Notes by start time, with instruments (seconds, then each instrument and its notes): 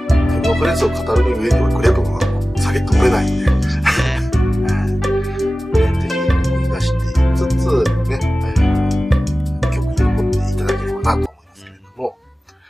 Already playing: clean electric guitar D4 F#4, synth keys D5
0.08 fingered electric bass E1, clean electric guitar E3 B3, kalimba G4 E5, kick, closed hi-hat, shaker
0.13 clean electric guitar D4 G4
0.29 shaker
0.44 fingered electric bass E1, synth keys E5, closed hi-hat, shaker
0.64 kalimba F#4 D5, cross-stick, shaker
0.80 clap, closed hi-hat, shaker
0.99 shaker
1.14 kalimba D4 B4, synth keys B4, kick, closed hi-hat, shaker
1.35 shaker
1.49 fingered electric bass B1, clean electric guitar E3 B3 D4, kalimba G4 E5, kick, closed hi-hat, shaker
1.54 clean electric guitar G4
1.71 shaker
1.85 fingered electric bass G1, kalimba F#4 D5, kick, cross-stick, closed hi-hat, shaker
2.05 shaker
2.20 fingered electric bass G1, kalimba D4 B4, cross-stick, clap, closed hi-hat, shaker
2.41 shaker
2.55 fingered electric bass F#1, clean electric guitar D4 G4, closed hi-hat, shaker
2.59 clean electric guitar B3
2.77 shaker
2.90 fingered electric bass G1, clean electric guitar G3 B3, kick, closed hi-hat, crash, shaker
2.94 clean electric guitar D4 F#4
3.12 shaker
3.28 closed hi-hat, shaker
3.46 fingered electric bass C2, kick, cross-stick, shaker
3.62 fingered electric bass D2, closed hi-hat, shaker
3.82 shaker
3.96 fingered electric bass B1, synth keys E4, cross-stick, closed hi-hat, shaker
4.17 shaker
4.32 fingered electric bass A1, clean electric guitar G3 B3 D4, synth keys F#4, kick, closed hi-hat, shaker
4.53 shaker
4.68 fingered electric bass G1, closed hi-hat, shaker
4.88 shaker
5.02 synth keys G4, cross-stick, closed hi-hat, shaker
5.24 shaker
5.38 fingered electric bass E1, clean electric guitar B3 D4, closed hi-hat, shaker
5.60 shaker
5.72 fingered electric bass F1, clean electric guitar F3 C4, synth keys A4, kick, closed hi-hat, shaker
5.77 clean electric guitar E4 A4
5.94 shaker
6.10 synth keys C5, closed hi-hat, shaker
6.28 fingered electric bass F1, kick, cross-stick, shaker
6.44 fingered electric bass C2, closed hi-hat, shaker
6.64 shaker
6.80 fingered electric bass A1, closed hi-hat, shaker
7.00 shaker
7.14 fingered electric bass C2, clean electric guitar F3 C4 E4 A4, kick, closed hi-hat, shaker
7.35 shaker
7.50 fingered electric bass B1, closed hi-hat, shaker
7.69 shaker
7.85 fingered electric bass A1, cross-stick, closed hi-hat, shaker
8.05 shaker
8.19 fingered electric bass E1, clean electric guitar E4 A4, closed hi-hat, shaker
8.23 clean electric guitar C4
8.41 shaker
8.55 fingered electric bass G1, clean electric guitar G3 B3 D4, kick, closed hi-hat, shaker
8.61 clean electric guitar F#4
8.75 shaker
8.91 closed hi-hat, shaker
9.11 fingered electric bass C2, kick, cross-stick, shaker
9.26 fingered electric bass D2, closed hi-hat, shaker
9.46 shaker
9.62 fingered electric bass B1, synth keys E4, cross-stick, closed hi-hat, shaker
9.82 shaker
9.96 fingered electric bass A1, clean electric guitar G3 B3 D4, synth keys F#4, kick, closed hi-hat, shaker
10.18 shaker
10.32 fingered electric bass G1, closed hi-hat, shaker
10.52 shaker
10.67 synth keys G4, cross-stick, closed hi-hat, shaker
10.88 shaker
11.03 fingered electric bass D#1, clean electric guitar B3 D4, closed hi-hat, shaker